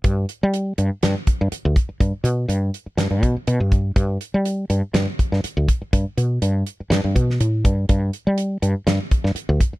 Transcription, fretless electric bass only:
X:1
M:4/4
L:1/16
Q:"Swing 16ths" 1/4=122
K:G
V:1 name="Fretless electric bass" clef=bass
G,,2 z G,3 G,, z G,, z2 G,, z D,, z2 | G,, z B,,2 G,,2 z2 G,, G,, B,, z B,, G,,3 | G,,2 z G,3 G,, z G,, z2 G,, z D,, z2 | G,, z B,,2 G,,2 z2 G,, G,, B,,2 A,,2 G,,2 |
G,,2 z G,3 G,, z G,, z2 G,, z D,, z2 |]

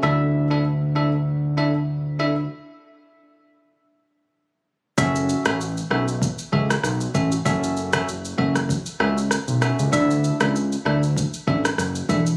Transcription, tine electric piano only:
X:1
M:4/4
L:1/16
Q:"Swing 16ths" 1/4=97
K:F#m
V:1 name="Tine electric piano"
[DEAe]3 [DEAe] z2 [DEAe] z3 [DEAe] z3 [DEAe] z | z16 | [CFAe]3 [CFAe] z2 [CFAe] z3 [CFAe] z3 [CFAe] z | [CFAe]3 [CFAe] z2 [CFAe] z3 [CFAe] z3 [CFAe]2 |
[DEAe]3 [DEAe] z2 [DEAe] z3 [DEAe] z3 [DEAe] z |]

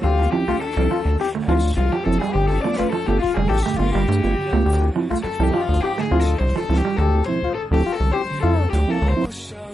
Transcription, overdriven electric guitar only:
X:1
M:4/4
L:1/16
Q:1/4=104
K:Ddor
V:1 name="Overdriven electric guitar"
F2 G2 A4 z4 F G A ^G | G A d B A G F ^G A =G F G4- G- | G z3 (3A2 G2 F2 (3G2 ^G2 A2 (3c2 A2 =G2 | A2 c2 (3A2 G2 A2 c2 A2 (3G2 A2 c2 |]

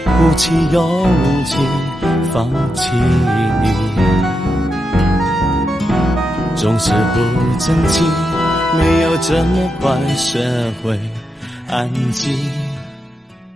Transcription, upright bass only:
X:1
M:4/4
L:1/16
Q:1/4=123
K:Em
V:1 name="Upright bass" clef=bass
B,,,3/2 z2 z/2 F,,,3/2 z2 z/2 B,,,3/2 z2 z/2 F,,,3/2 z2 z/2 | E,,3/2 z2 z/2 B,,,3/2 z2 z/2 E,,3/2 z2 z/2 B,,,3/2 z2 z/2 | F,,,3/2 z2 z/2 ^C,,3/2 z2 z/2 F,,,3/2 z2 z/2 C,,3/2 z2 z/2 | B,,,3/2 z2 z/2 F,,,3/2 z2 z/2 B,,,3/2 z2 z/2 F,,,3/2 z ^C,,/2 D,,/2 ^D,,/2 |
E,,3/2 z2 z/2 B,,,3/2 z2 z/2 E,,3/2 z2 z/2 B,,,3/2 z2 z/2 | E,,2 z12 z2 |]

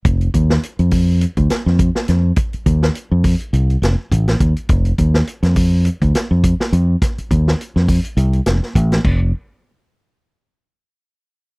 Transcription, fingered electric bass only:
X:1
M:4/4
L:1/16
Q:"Swing 16ths" 1/4=104
K:Fmix
V:1 name="Fingered electric bass" clef=bass
F,,,2 E,,2 z F,,4 D,, z F,,2 z F,,2 | z2 E,,2 z F,,2 z C,,2 F,,, z A,,,2 E,, z | F,,,2 E,,2 z F,,4 D,, z F,,2 z F,,2 | z2 E,,2 z F,,2 z C,,2 F,,, z A,,,2 F,,,2 |
z16 |]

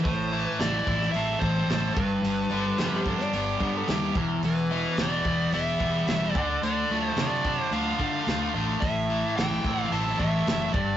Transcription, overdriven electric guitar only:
X:1
M:4/4
L:1/8
Q:1/4=109
K:Am
V:1 name="Overdriven electric guitar"
A,, E, E, E A C A G,, | G,, D, G, D G B, G E,, | E,, B,, E, B, E G, E D, | D, A, D, D F A, F A, |
A,, E, E, C E A, E G,, |]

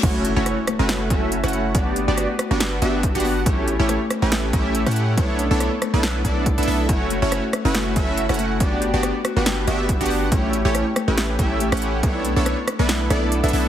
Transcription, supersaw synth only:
X:1
M:4/4
L:1/16
Q:"Swing 16ths" 1/4=140
K:Bm
V:1 name="Supersaw synth"
[A,CEFc]3 [A,CEFc]2 z2 [A,CEFB]3 [A,CEFe]3 [A,CEFf]3 | [B,DFGd]3 [B,DFGd]2 z2 [B,DFGB]3 [B,DFGe]3 [B,DFGf]3 | [A,CEGc]3 [A,CEGc]2 z2 [A,CEGB]3 [A,CEGe]3 [A,CEGf]3 | [B,DEAc]3 [B,DEAc]2 z2 [B,DEAB]3 [B,DEAd]3 [B,DEAe] [B,DEAe]2 |
[A,CEFc]3 [A,CEFc]2 z2 [A,CEFB]3 [A,CEFe]3 [A,CEFf]3 | [B,DFGd]3 [B,DFGd]2 z2 [B,DFGB]3 [B,DFGe]3 [B,DFGf]3 | [A,CEGc]3 [A,CEGc]2 z2 [A,CEGB]3 [A,CEGe]3 [A,CEGf]3 | [B,DEAc]3 [B,DEAc]2 z2 [B,DEAB]3 [B,DEAd]3 [B,DEAe] [B,DEAe]2 |]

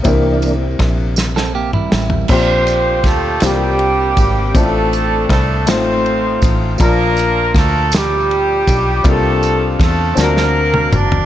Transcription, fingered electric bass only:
X:1
M:6/8
L:1/8
Q:3/8=53
K:Cmix
V:1 name="Fingered electric bass" clef=bass
C,,2 B,,,3 A,,, | B,,,2 D,, C,,2 _A,,, | A,,,2 C,, A,,,2 A,,, | B,,,2 D,,3 =B,,, |
C,,2 E,, D,,2 ^F,,, |]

